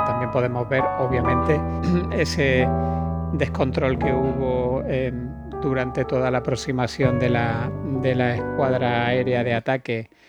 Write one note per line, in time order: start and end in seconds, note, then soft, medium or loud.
0.00 1.13 G1 soft
0.00 1.11 E3 soft
0.00 1.17 A3 soft
0.00 1.18 C#4 soft
0.00 1.20 G#4 soft
0.00 0.78 D#5 medium
0.00 1.27 E5 medium
0.00 0.78 G#5 medium
0.00 0.80 A5 medium
0.00 0.78 B5 medium
0.00 0.79 C#6 medium
0.00 0.81 D#6 medium
0.00 1.27 E6 medium
0.79 1.21 C#5 soft
0.79 1.21 F#5 medium
0.79 1.21 A5 medium
0.79 1.24 C#6 medium
1.10 2.45 E2 soft
1.10 2.46 E3 soft
1.16 2.50 B3 soft
1.16 2.53 E4 soft
1.23 2.55 G4 soft
1.23 2.56 D5 medium
1.23 2.57 G5 medium
1.23 2.56 B5 medium
1.23 2.60 D6 medium
2.46 3.91 E2 soft
2.46 3.90 E3 soft
2.52 3.94 B3 soft
2.52 3.95 E4 soft
2.59 3.98 G4 soft
2.59 3.99 C#5 soft
2.59 3.98 E5 soft
2.59 4.02 G5 medium
3.87 6.92 C#2 soft
3.91 6.94 E3 soft
3.91 6.95 A#3 soft
3.97 6.97 E4 soft
4.02 6.51 G#4 soft
4.02 6.51 C#5 soft
4.02 6.51 E5 soft
4.02 6.54 G#5 medium
5.53 6.03 G4 medium
6.04 7.03 A4 soft
7.03 9.59 G1 soft
7.03 8.41 C#5 medium
7.28 7.65 D4 soft
7.51 7.87 G3 soft
7.75 8.11 D4 soft
7.95 8.32 F#4 soft
8.17 8.55 B3 soft
8.38 8.77 D4 soft
8.38 9.59 B4 medium
8.64 9.01 G3 soft
8.85 9.22 D4 soft
9.07 9.44 G3 soft
9.30 9.59 B3 soft
9.52 9.59 G3 soft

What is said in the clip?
también podemos ver, obviamente, ese descontrol que hubo em, durante toda la aproximación de la, de la escuadra aérea de ataque